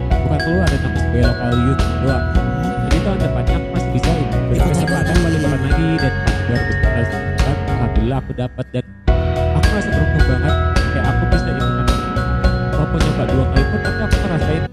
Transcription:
Already playing: F#3 B3 C#4 F#4 B4 F#5 G#5
0.10 E1 E3 E4 F#4 B4 F#5, kick, closed hi-hat
0.39 E4 F#4 B4 F#5 G#6, closed hi-hat
0.53 E1
0.67 E1 E4 F#4 B4 F#5, kick, snare, clap, closed hi-hat, tambourine
0.95 E1 E4 F#4 B4 G#5, closed hi-hat, floor tom
1.22 E4 F#4 B4 C#5 F#6, kick, closed hi-hat
1.51 E1 E4 F#4 B4 E5 E6, closed hi-hat
1.79 E1 E4 F#4 B4 F#5, kick, snare, clap, closed hi-hat, tambourine
2.07 E1 E4 F#4 B4 E5 F#6, closed hi-hat, floor tom
2.35 B1 B2 C#3 C#4 F#4 B4 F#5, kick, closed hi-hat
2.63 C#4 F#4 B4 F#5, closed hi-hat
2.77 B1
2.91 B1 C#4 F#4 B4 C#5, kick, snare, clap, closed hi-hat, tambourine
3.19 B1 C#4 F#4 B4 E5, closed hi-hat, floor tom
3.47 C#4 F#4 B4 F#5, kick, closed hi-hat
3.75 B1 C#4 F#4 B4 F#5, closed hi-hat
4.03 B1 C#4 F#4 B4 F#5, kick, snare, clap, closed hi-hat, tambourine
4.31 B1 C#4 F#4 B4 D#5, closed hi-hat, floor tom
4.59 F#1 F#3 G#3 A#3 C#4 F#4 G#4 A#4 F#5, kick, closed hi-hat
4.87 C#4 G#4 A#4 F#5 G#6, closed hi-hat
5.01 F#1
5.15 F#1 C#4 G#4 A#4 F#5, kick, snare, clap, closed hi-hat, tambourine
5.43 F#1 C#4 G#4 A#4 C#5, closed hi-hat
5.70 C#4 G#4 A#4 F#5 F#6, kick, closed hi-hat
5.99 F#1 C#4 G#4 A#4 F#5 G#6, closed hi-hat
6.27 F#1 C#4 G#4 A#4 F#5, kick, snare, clap, closed hi-hat, tambourine
6.55 F#1 C#4 G#4 A#4 F#5 A#6, closed hi-hat, floor tom
6.83 F#1 C#4 G#4 A#4 E5, kick, closed hi-hat
7.12 C#4 G#4 A#4 F#5, closed hi-hat
7.26 F#1
7.38 F#1 C#4 G#4 A#4 F#5, kick, snare, clap, closed hi-hat, tambourine
7.67 F#1 C#4 G#4 A#4 F#5, closed hi-hat, floor tom
7.96 kick, crash
9.07 E1 E3 F#3 B3 E4 F#4 B4 E5, kick, crash
9.35 E1 F#4 B4 E5, closed hi-hat
9.63 F#4 B4 D#5 G#6, kick, snare, clap, closed hi-hat, tambourine
9.91 E1 F#4 B4 E5, closed hi-hat, floor tom
10.06 floor tom
10.19 E1 F#4 B4 F#5 F#6, kick, closed hi-hat
10.47 E1 F#4 B4 E5 E6, closed hi-hat, floor tom
10.75 E1 F#4 B4 C#5 G#6, kick, snare, clap, closed hi-hat, tambourine
11.03 A#1 F#4 B4 F#5, closed hi-hat, floor tom
11.31 B1 B2 C#4 F#4 B4 C#5 F#6, kick, closed hi-hat
11.59 B1 F#4 B4 D#5 E6, closed hi-hat
11.87 F#4 B4 C#5 E6, kick, snare, clap, closed hi-hat, tambourine
12.15 B1 F#4 B4 C#5 F#6, closed hi-hat, floor tom
12.31 floor tom
12.43 B1 F#4 B4 C#5 F#6, kick, closed hi-hat
12.72 B1 F#4 B4 C#5, closed hi-hat, floor tom
12.99 B1 F#4 B4 C#5, kick, snare, clap, closed hi-hat, tambourine
13.28 E1 F#4 B4 C#5, closed hi-hat, floor tom
13.55 F#1 C#3 G#3 A#3 C#4 F#4 G#4 C#5 G#6, kick, closed hi-hat
13.84 F#1 A#3 C#4 F#4 G#4 C#5 F#6, closed hi-hat
14.11 A#3 C#4 F#4 G#4 C#5, kick, snare, clap, closed hi-hat, tambourine
14.40 F#1 A#3 C#4 F#4 G#4 C#5, closed hi-hat, floor tom
14.55 floor tom

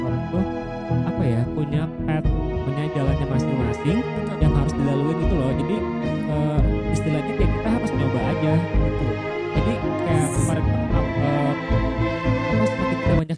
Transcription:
Already playing: G#3 B3 E4 E5
0.09 E1 E2 E3 B3 B4 G#5
0.36 E1 E2 E3 B3
0.63 E1 E2 G#3 E4
0.90 E1 E2 E3 B3
1.17 E1 E2 E3 E4
1.44 E1 E2 G#3 E4
1.71 E1 E2 E3 B3
1.98 E1 E2 E3 E4
2.25 D#2 D#3 A#3 D#4 F#4 A#4 D#5 A#5, taiko
2.52 D#2 A#3 A#4
3.05 D#2 D#3 D#5, taiko
3.32 D#2 A#3 C4 D#4 G#4 A#4
3.60 D#2 F#3 F#4
3.87 D#2 D#3 A#3 D#5
4.14 D#2 G#3 A#3 A#4
4.41 D#2 D#3 A#3 D#4 F#4 D#5, taiko
4.67 D#2 A#3 C4 A#4
4.95 A#3
5.21 D#2 D#3 C#4 D#5, taiko
5.49 D#2 A#3 C4 D#4 F4 A#4
5.76 D#2 F#3 A#3 F#4
6.02 D#2 D#3 C4 D#4 D#5
6.30 D#2 A#3 A#4
6.57 G#1 D#3 G#3 C4 D#4 G#4 C5 D#5 G#5, taiko
6.84 G#1 D#4 G#4
7.11 C4
7.38 G#1 G#3 D#4 C5, taiko
7.65 G#1 C4 D#4 F4 G#4 A#4
7.92 G#1 C4 D#4
8.19 G#1 G#3 D#4 C5
8.46 G#1 D#4 G#4
8.74 G#1 G#3 C4 D#4 G#4 C5, taiko
9.00 G#1 D#4 G#4
9.28 F4
9.55 G#1 G#3 C5, taiko
9.81 G#1 C4 D#4 F4 G#4
10.09 G#1 C4 C#4 D#4, taiko mid
10.35 G#1 G#3 C4 D#4 C5, taiko mid
10.63 G#1 A#3 D#4 G#4, taiko low
10.90 A1 E3 A3 C4 E4 A4 C5 E5 A5, taiko
11.17 A1 C4 E4 A4
11.70 A1 A3 C5, taiko
11.98 A1 C4 E4 A4 C5
12.24 A1 C4 D4 E4
12.52 A1 A3 C4 C5
12.79 A1 E4 A4
13.05 A1 A3 C4 E4 B4 C5, taiko

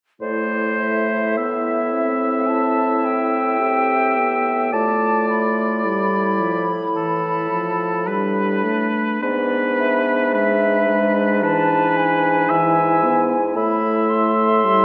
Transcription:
0.21 A2 A3 E4 C5 D5
0.80 E5
1.37 B3 E5
1.93 C4
2.48 E4 A5
3.04 G5
3.60 C4 G4
4.17 B3
4.73 A2 A3 F4 D5 A5
5.29 B5
5.85 G3 E4
6.41 F3
6.96 E3 A4
7.51 F3
8.07 G3 D4 B4
8.65 A3
9.21 G#2 B3 D4 B4 D5
9.79 E5
10.34 G#3 B4
10.90 G#3
11.43 E3 B4 A5
11.96 G#5
12.50 E3 E4 E5
13.04 B3
13.56 A2 A3 E4 E5 B5
14.09 C6
14.63 G3 E4

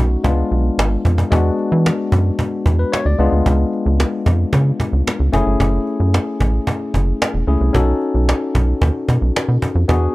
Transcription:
Already playing: B1 A3 C#4 D#4 F#4
0.24 C#2 G#3 B3 D4 F4, cajon bass
0.51 B1, cajon slap
0.78 G#1, cajon slap
1.05 F2, cajon bass
1.18 cajon bass
1.31 E2 G#3 B3 D4 F#4, cajon bass
1.59 cajon slap
1.72 E3
1.86 cajon slap
2.12 F#2, cajon bass
2.39 cajon bass
2.66 E2, cajon bass
2.79 B4
2.92 C#5, cajon slap
3.05 D2 D5
3.19 C#2 G#3 B3 D4 F4
3.32 D2
3.46 C#2, cajon bass
3.73 cajon slap
3.86 C#2
4.00 cajon slap
4.26 F2, cajon bass
4.53 C#3, cajon bass
4.80 cajon bass
4.93 C#2
5.07 cajon slap
5.20 C#2
5.32 F#1 A3 C#4 E4 G#4, cajon bass
5.47 G1
5.60 F#1, cajon bass
5.87 cajon slap
6.00 F#2
6.14 cajon slap
6.40 A1, cajon bass
6.67 cajon bass
6.94 F#1, cajon bass
7.22 cajon slap
7.34 E1
7.47 C#2 A3 C#4 E4 G#4
7.61 C2
7.73 B1 C#4 D#4 F#4 A4, cajon bass
8.02 cajon slap
8.14 B1
8.29 cajon slap
8.55 B1, cajon bass
8.81 D#2, cajon bass
9.08 B2, cajon bass
9.22 B1
9.36 cajon slap
9.48 B2
9.62 cajon bass
9.75 F2
9.88 E2 B3 D4 F#4 G#4, cajon bass

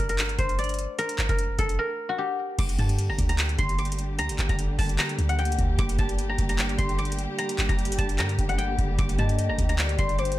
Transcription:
Already playing: G4 D5
0.00 G1
0.09 A#4, closed hi-hat
0.19 clap, closed hi-hat
0.29 closed hi-hat
0.38 G1 C5, kick, closed hi-hat
0.49 closed hi-hat
0.59 D5, closed hi-hat
0.64 closed hi-hat
0.69 closed hi-hat
0.74 closed hi-hat
0.79 closed hi-hat
0.99 A#4, closed hi-hat
1.09 closed hi-hat
1.19 G1, clap, closed hi-hat
1.29 F#1 A#4, kick, closed hi-hat
1.39 closed hi-hat
1.59 G1 A4, kick, closed hi-hat
1.69 closed hi-hat
1.79 A#4
2.09 F#4
2.18 G4
2.59 G1 D3 G3 A#3 G4 D6, kick, closed hi-hat, crash
2.69 closed hi-hat
2.79 G2 A5, kick, closed hi-hat
2.89 closed hi-hat
2.99 closed hi-hat
3.09 F#1 A#5
3.19 D2, kick, closed hi-hat
3.29 A#5, closed hi-hat
3.39 clap, closed hi-hat
3.49 closed hi-hat
3.59 G1 C6, kick, closed hi-hat
3.69 closed hi-hat
3.79 D6, closed hi-hat
3.85 closed hi-hat
3.92 closed hi-hat
3.99 closed hi-hat
4.19 D2 A#5, closed hi-hat
4.29 G1, closed hi-hat
4.39 G1, clap, closed hi-hat
4.49 G1 A#5, kick, closed hi-hat
4.59 closed hi-hat
4.79 G1 A5, kick, open hi-hat
4.89 closed hi-hat
4.99 A#5, clap, closed hi-hat
5.09 closed hi-hat
5.19 D2, closed hi-hat
5.29 F#5, closed hi-hat
5.39 G5, closed hi-hat
5.45 closed hi-hat
5.52 closed hi-hat
5.59 D2, kick, closed hi-hat
5.79 G1 D3 D6, kick, closed hi-hat
5.89 closed hi-hat
5.99 G1 A5, kick, closed hi-hat
6.09 closed hi-hat
6.19 closed hi-hat
6.29 A#5
6.39 G1, kick, closed hi-hat
6.49 A#5, closed hi-hat
6.59 clap, closed hi-hat
6.69 closed hi-hat
6.78 G1 C6, kick, closed hi-hat
6.89 closed hi-hat
6.99 D6, closed hi-hat
7.05 closed hi-hat
7.12 closed hi-hat
7.19 closed hi-hat
7.38 A#5, closed hi-hat
7.49 closed hi-hat
7.59 G1, clap, closed hi-hat
7.69 F#1 A#5, kick, closed hi-hat
7.79 closed hi-hat
7.85 closed hi-hat
7.92 closed hi-hat
7.98 G1 A5, kick, closed hi-hat
8.09 closed hi-hat
8.19 G2 A#5, clap, closed hi-hat
8.29 closed hi-hat
8.39 G1, kick, closed hi-hat
8.49 F#5, closed hi-hat
8.58 G5, closed hi-hat
8.78 G1, kick, closed hi-hat
8.99 G1 D6, kick, closed hi-hat
9.09 closed hi-hat
9.19 G2 D#5 A5, kick, closed hi-hat
9.29 closed hi-hat
9.39 closed hi-hat
9.49 F#1 A#5
9.59 D2, kick, closed hi-hat
9.69 A#5, closed hi-hat
9.78 D5, clap, closed hi-hat
9.89 closed hi-hat
9.99 G1 C6, kick, closed hi-hat
10.09 closed hi-hat
10.19 C5 D6, closed hi-hat
10.25 closed hi-hat
10.32 closed hi-hat

